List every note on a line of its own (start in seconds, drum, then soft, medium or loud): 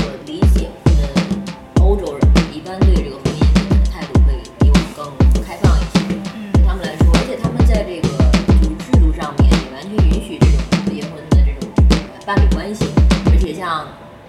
0.27 closed hi-hat medium
0.42 kick medium
0.42 snare soft
0.56 closed hi-hat medium
0.56 muted conga medium
0.86 kick loud
0.86 snare soft
0.86 open hi-hat medium
0.86 muted conga medium
0.86 low conga medium
1.03 snare soft
1.16 snare medium
1.16 closed hi-hat medium
1.16 high conga medium
1.31 closed hi-hat medium
1.31 high conga medium
1.47 snare soft
1.47 closed hi-hat medium
1.76 kick medium
1.76 closed hi-hat medium
2.07 closed hi-hat medium
2.21 kick medium
2.21 closed hi-hat medium
2.36 snare loud
2.36 closed hi-hat medium
2.36 high conga medium
2.66 closed hi-hat medium
2.81 kick medium
2.81 snare soft
2.96 closed hi-hat medium
2.96 muted conga medium
3.25 snare soft
3.25 open hi-hat medium
3.25 muted conga medium
3.25 low conga medium
3.41 kick medium
3.41 snare soft
3.55 snare loud
3.55 closed hi-hat medium
3.55 high conga medium
3.70 kick medium
3.70 snare soft
3.70 closed hi-hat medium
3.70 high conga medium
3.85 closed hi-hat medium
4.02 snare soft
4.15 kick loud
4.15 closed hi-hat medium
4.45 closed hi-hat medium
4.60 kick medium
4.60 closed hi-hat medium
4.75 snare loud
4.75 closed hi-hat medium
4.75 high conga medium
5.04 closed hi-hat medium
5.20 kick loud
5.20 snare soft
5.35 closed hi-hat loud
5.35 muted conga medium
5.64 kick medium
5.64 snare soft
5.64 open hi-hat medium
5.64 muted conga medium
5.64 low conga medium
5.81 snare soft
5.95 snare loud
5.95 closed hi-hat medium
5.95 high conga medium
6.10 closed hi-hat medium
6.10 high conga medium
6.25 snare soft
6.25 closed hi-hat medium
6.54 kick medium
6.54 closed hi-hat medium
6.84 closed hi-hat medium
6.84 muted conga soft
6.99 kick medium
6.99 closed hi-hat medium
7.14 snare loud
7.14 closed hi-hat medium
7.14 high conga medium
7.44 closed hi-hat medium
7.44 low conga medium
7.60 kick medium
7.60 snare soft
7.74 closed hi-hat medium
7.74 muted conga medium
8.04 snare soft
8.04 open hi-hat medium
8.04 muted conga medium
8.04 low conga medium
8.20 kick medium
8.20 snare soft
8.33 snare loud
8.33 closed hi-hat medium
8.33 high conga medium
8.48 kick loud
8.48 snare soft
8.48 closed hi-hat medium
8.48 high conga medium
8.62 closed hi-hat medium
8.62 high conga medium
8.80 snare soft
8.93 kick loud
8.93 closed hi-hat medium
9.22 closed hi-hat medium
9.22 muted conga soft
9.38 kick medium
9.38 closed hi-hat medium
9.52 snare loud
9.52 closed hi-hat medium
9.52 high conga medium
9.82 closed hi-hat medium
9.98 kick medium
9.98 snare soft
10.11 closed hi-hat medium
10.11 muted conga medium
10.41 kick loud
10.41 snare soft
10.41 open hi-hat medium
10.41 muted conga medium
10.41 low conga medium
10.59 snare soft
10.72 snare loud
10.72 closed hi-hat medium
10.72 high conga medium
10.87 closed hi-hat medium
10.87 high conga medium
11.01 snare soft
11.01 closed hi-hat medium
11.31 kick medium
11.31 closed hi-hat medium
11.62 closed hi-hat medium
11.62 muted conga soft
11.76 kick medium
11.76 closed hi-hat medium
11.91 snare loud
11.91 closed hi-hat medium
11.91 high conga medium
12.21 closed hi-hat medium
12.37 kick medium
12.37 snare soft
12.52 closed hi-hat medium
12.52 muted conga medium
12.81 snare soft
12.81 open hi-hat medium
12.81 muted conga medium
12.81 low conga medium
12.97 kick medium
12.97 snare soft
13.10 snare loud
13.10 closed hi-hat medium
13.10 high conga medium
13.25 kick loud
13.25 snare soft
13.25 closed hi-hat medium
13.25 high conga medium
13.41 closed hi-hat medium